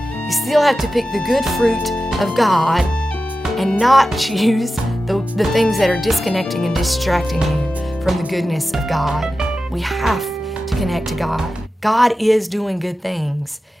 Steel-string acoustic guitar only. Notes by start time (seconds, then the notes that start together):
Already playing: D3 D4
0.13 A2
0.47 G2
0.80 F2
1.15 C4
1.46 F3
1.81 A3
2.14 A#2
2.47 C3
2.80 D3
3.14 F#4
3.47 A3
3.80 D4
4.12 D3
4.45 C3
4.78 A#2
5.12 D4
5.45 D3
6.11 A2
6.45 A#2
6.77 C3
7.12 D4
7.43 E3
7.76 G3
8.09 G2 E4
8.43 D4
8.75 C3 C4
9.40 muted steel-string acoustic guitar stroke
10.07 muted steel-string acoustic guitar stroke
10.40 G3
10.73 G2 D4
11.40 muted steel-string acoustic guitar stroke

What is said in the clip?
You still have to pick the good fruit of God and not choose the, the things that are disconnecting and distracting you from the goodness of God. We have to connect to God. God is doing good things